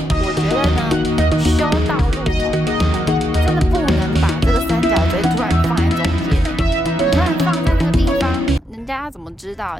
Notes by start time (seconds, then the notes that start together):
0.10 D#2 D#3 A#3 D#4 F#4 D#5, kick, closed hi-hat, crash
0.24 closed hi-hat
0.37 D#3 F#4, closed hi-hat
0.51 A#3 D#4 F#4 D#5, closed hi-hat
0.64 D#2, snare, closed hi-hat
0.78 F#4, closed hi-hat
0.91 D#3 A#3 D#4 F#4 F#5, closed hi-hat
1.05 closed hi-hat
1.18 D#2 D#4 D#5, closed hi-hat
1.32 D#3 D#4, closed hi-hat
1.45 D#2 A#3 D#4 F#4, closed hi-hat
1.59 F#4 D#5, closed hi-hat
1.72 D#2 A#3 D#4 G#4, snare, closed hi-hat
1.86 closed hi-hat
1.99 C#2 C#4, kick, open hi-hat
2.13 D#4, closed hi-hat
2.26 D#2 A#3 D#4 F#4 D#5, kick, closed hi-hat
2.40 closed hi-hat
2.53 D#3 F#4, closed hi-hat
2.67 A#3 D#4 F#4 G#4 D#5, closed hi-hat
2.80 D#2, snare, closed hi-hat
2.94 F#4, closed hi-hat
3.07 D#3 A#3 D#4 G#4 F#5, closed hi-hat
3.21 closed hi-hat
3.34 D#2 D#4 D#5, closed hi-hat
3.48 D#3 D#4, closed hi-hat
3.61 D#2 A#3 D#4 F#4, kick, closed hi-hat
3.75 F#4 C#5, closed hi-hat
3.88 D#2 A#3 D#4 F#4, snare, closed hi-hat
4.02 closed hi-hat
4.15 D#2 C#4, open hi-hat
4.29 D#4, closed hi-hat
4.42 E2 E3 B3 C#4 D#4 E4 E5, kick, closed hi-hat
4.56 closed hi-hat
4.69 E3 E4, closed hi-hat
4.83 B3 C#4 E4 E5, closed hi-hat
4.96 E2, snare, closed hi-hat
5.10 E4, closed hi-hat
5.23 E3 B3 C#4 D#4 F#5, closed hi-hat
5.37 closed hi-hat
5.50 E2 C#4 E5, closed hi-hat
5.64 E3 C#4, closed hi-hat
5.77 E2 B3 C#4 E4, closed hi-hat
5.91 E4 E5, closed hi-hat
6.05 E2 B3 C#4 D#4 E4, snare, closed hi-hat
6.18 closed hi-hat
6.31 D#2 C#4, kick, open hi-hat
6.45 D#4, closed hi-hat
6.59 E2 B3 C#4 E4 E5, kick, closed hi-hat
6.72 closed hi-hat
6.86 E3 E4, closed hi-hat
6.99 B3 C#4 E4 C#5, closed hi-hat
7.13 E2, snare, closed hi-hat
7.26 E4, closed hi-hat
7.40 E3 B3 C#4 E4 C#5, closed hi-hat
7.53 closed hi-hat
7.67 E2 C#4 B4, kick, closed hi-hat
7.80 E3 C#4, closed hi-hat
7.94 E2 B3 C#4 E4, kick, closed hi-hat
8.07 E4 C#5, closed hi-hat
8.21 E2 B3 C#4 D#4 E4, snare, closed hi-hat
8.34 closed hi-hat
8.48 C#2 C#4, open hi-hat